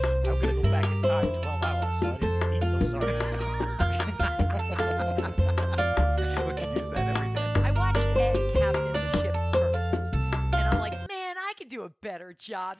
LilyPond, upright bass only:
\new Staff \with { instrumentName = "Upright bass" } { \clef bass \time 4/4 \key f \mixolydian \tempo 4 = 152 c,4. g,4. f,4~ | f,4. f,4. bes,,4~ | bes,,4. f,4 ees,8 f,4~ | f,4. f,4. d,4~ |
d,4. a,,4. g,,4~ | g,,4. d,4. f,4~ | f,4. c,4. f,4 | }